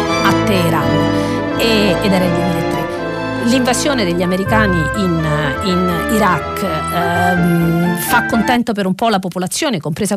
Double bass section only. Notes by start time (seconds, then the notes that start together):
0.08 A1
0.79 G#1
1.50 A1
2.23 E1
2.97 A1
4.47 C2
4.95 E2
5.19 D2
5.43 C2
5.55 E2
5.68 E2
5.92 D2
6.28 F2
6.40 E2
6.64 E2
7.00 G2
7.12 G2
7.36 D2
7.61 D2
7.83 D2
8.08 D2
8.32 D2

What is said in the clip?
a Teheran. Ed era il 2003 l'invasione degli americani in, in Iraq ehm, fa contento per un po' la popolazione, compresa